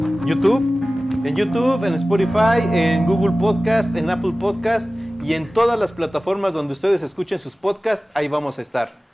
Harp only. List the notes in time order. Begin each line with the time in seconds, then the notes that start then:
Already playing: A#2 F3 G#3 C4
0.20 C#4
0.81 G#3
1.47 F3
2.19 A#1
2.29 F2
2.37 F3
2.47 A#3
2.55 C#4
2.65 F4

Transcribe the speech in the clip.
YouTube, en YouTube, en Spotify, en Google Podcast, en Apple Podcast y en todas las plataformas donde ustedes escuchen sus podcasts, ahí vamos a estar.